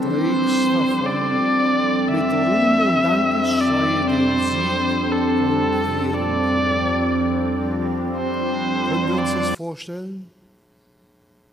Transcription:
0.00 9.55 F2 medium
0.00 0.13 E3 medium
0.00 9.55 F3 medium
0.00 9.55 G3 medium
0.00 9.55 C4 medium
0.00 9.55 D4 medium
0.00 8.17 A4 medium
0.05 1.08 C5 medium
1.07 2.10 D5 medium
2.08 3.62 E5 loud
3.61 4.10 D5 medium
4.11 5.14 C5 loud
5.12 6.15 A4 medium
6.13 7.66 D5 medium
8.17 9.20 C5 medium
9.18 9.55 D5 medium

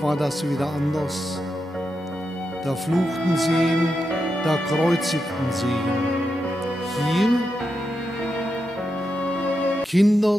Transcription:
0.00 0.57 F#2 medium
0.00 0.16 F#3 soft
0.00 2.31 F#3 medium
0.00 0.17 D4 soft
0.00 0.17 B4 medium
0.00 0.58 B4 medium
0.16 0.53 F#3 soft
0.16 0.53 D4 soft
0.16 0.53 B4 soft
0.57 0.95 F#2 medium
0.57 1.74 C#5 medium
0.96 1.31 F#3 soft
0.96 1.31 C#4 soft
0.96 1.32 A#4 soft
1.35 1.69 F#3 soft
1.35 1.70 C#4 soft
1.35 1.70 A#4 soft
1.72 2.08 F#3 soft
1.72 2.08 C#4 soft
1.72 2.09 A#4 soft
1.72 2.90 F#5 medium
2.12 2.47 F#3 soft
2.12 2.47 C#4 soft
2.12 2.47 A#4 soft
2.52 2.87 F#3 soft
2.52 2.87 C#4 soft
2.52 2.87 A#4 soft
2.89 5.25 B1 medium
2.89 4.11 E4 loud
2.89 4.12 E5 loud
3.51 4.46 B3 medium
4.10 5.05 F#3 medium
4.10 5.30 D4 medium
4.10 5.30 D5 loud
4.72 5.64 B3 medium
5.28 6.21 F#2 medium
5.28 6.43 C#4 loud
5.28 6.43 C#5 loud
5.87 6.78 B3 medium
6.43 7.36 F#3 medium
6.43 7.61 B3 loud
6.43 7.61 B4 loud
7.01 7.59 B3 medium
7.59 9.84 C#2 medium
7.59 8.79 A#3 medium
7.59 8.77 A#4 medium
8.19 9.12 E4 medium
8.76 9.70 F#3 medium
8.76 9.84 C#4 medium
8.76 9.84 C#5 loud
9.35 9.84 E4 medium

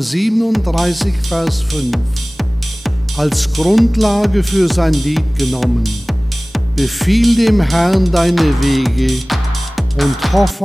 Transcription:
0.55 kick loud
0.78 open hi-hat loud
1.01 kick loud
1.24 open hi-hat medium
1.47 kick loud
1.70 open hi-hat loud
1.93 kick loud
2.16 open hi-hat medium
2.39 kick loud
2.63 open hi-hat medium
2.86 kick loud
3.09 open hi-hat medium
3.32 kick loud
3.55 open hi-hat loud
3.78 kick loud
4.01 open hi-hat medium
4.24 kick loud
4.47 open hi-hat loud
4.70 kick loud
4.93 open hi-hat medium
5.16 kick loud
5.40 open hi-hat loud
5.63 kick loud
5.86 open hi-hat medium
6.09 kick loud
6.32 open hi-hat loud
6.55 kick loud
6.78 open hi-hat medium
7.01 kick loud
7.24 open hi-hat loud
7.47 kick loud
7.70 open hi-hat medium
7.93 kick loud
7.93 closed hi-hat medium
8.06 closed hi-hat soft
8.16 open hi-hat loud
8.29 closed hi-hat soft
8.39 kick loud
8.39 clap loud
8.39 closed hi-hat medium
8.52 closed hi-hat soft
8.63 open hi-hat medium
8.75 closed hi-hat soft
8.86 kick loud
8.86 closed hi-hat medium
8.98 closed hi-hat soft
9.09 open hi-hat medium
9.21 closed hi-hat soft
9.31 kick loud
9.31 clap loud
9.31 closed hi-hat medium
9.44 closed hi-hat soft
9.55 open hi-hat medium
9.68 closed hi-hat soft
9.78 kick loud
9.78 closed hi-hat medium
9.91 closed hi-hat soft
10.01 clap medium
10.01 open hi-hat loud
10.14 closed hi-hat soft
10.24 kick loud
10.24 clap loud
10.24 closed hi-hat medium
10.37 closed hi-hat soft
10.47 open hi-hat medium

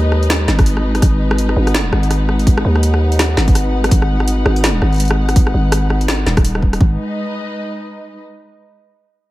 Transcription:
0.00 0.47 D#2 loud
0.00 6.80 G#3 medium
0.00 6.81 D#4 medium
0.00 6.81 B4 medium
0.00 1.64 D#5 medium
0.12 cross-stick medium
0.23 closed hi-hat soft
0.30 cross-stick soft
0.30 snare loud
0.30 closed hi-hat medium
0.48 1.01 G#1 loud
0.48 snare medium
0.59 kick loud
0.59 cross-stick medium
0.59 closed hi-hat soft
0.66 closed hi-hat medium
0.77 cross-stick medium
0.95 cross-stick soft
0.95 closed hi-hat soft
1.02 1.55 G#1 loud
1.02 kick loud
1.02 cross-stick soft
1.02 closed hi-hat medium
1.31 cross-stick medium
1.38 closed hi-hat medium
1.49 cross-stick soft
1.56 1.91 G#1 loud
1.62 6.83 F#5 medium
1.67 cross-stick medium
1.67 closed hi-hat soft
1.74 snare loud
1.74 closed hi-hat medium
1.93 2.64 G#1 loud
1.93 cross-stick medium
2.03 closed hi-hat soft
2.11 cross-stick medium
2.11 closed hi-hat medium
2.29 cross-stick soft
2.39 closed hi-hat soft
2.47 kick loud
2.47 closed hi-hat medium
2.57 cross-stick medium
2.65 3.36 D#2 loud
2.76 cross-stick medium
2.83 closed hi-hat medium
2.94 cross-stick medium
3.12 closed hi-hat soft
3.19 cross-stick medium
3.19 snare loud
3.19 closed hi-hat medium
3.37 3.90 G#1 loud
3.37 cross-stick medium
3.37 snare medium
3.48 kick loud
3.48 closed hi-hat soft
3.55 cross-stick medium
3.55 closed hi-hat medium
3.84 cross-stick medium
3.84 closed hi-hat soft
3.91 4.44 G#1 loud
3.91 kick loud
3.91 closed hi-hat medium
4.02 cross-stick medium
4.20 cross-stick medium
4.28 closed hi-hat medium
4.46 4.81 G#1 loud
4.46 cross-stick medium
4.56 closed hi-hat soft
4.64 cross-stick medium
4.64 snare loud
4.64 closed hi-hat medium
4.82 5.53 G#1 loud
4.82 cross-stick medium
4.93 closed hi-hat soft
4.94 closed hi-hat soft
4.96 closed hi-hat soft
4.98 closed hi-hat soft
5.00 closed hi-hat medium
5.03 closed hi-hat soft
5.05 closed hi-hat soft
5.08 cross-stick medium
5.08 closed hi-hat soft
5.29 cross-stick medium
5.29 closed hi-hat soft
5.36 kick loud
5.36 closed hi-hat medium
5.47 cross-stick medium
5.54 6.25 G#1 loud
5.72 cross-stick medium
5.72 closed hi-hat medium
5.90 cross-stick medium
6.01 closed hi-hat soft
6.08 cross-stick medium
6.08 snare loud
6.08 closed hi-hat medium
6.26 6.79 D#1 loud
6.26 snare medium
6.37 kick loud
6.37 cross-stick medium
6.37 closed hi-hat soft
6.45 closed hi-hat medium
6.55 cross-stick medium
6.63 kick medium
6.73 cross-stick medium
6.73 closed hi-hat soft
6.80 6.97 G#1 loud
6.80 8.21 G#3 medium
6.80 kick loud
6.87 8.21 D#4 medium
6.93 8.21 B4 medium
6.97 8.21 D#5 medium

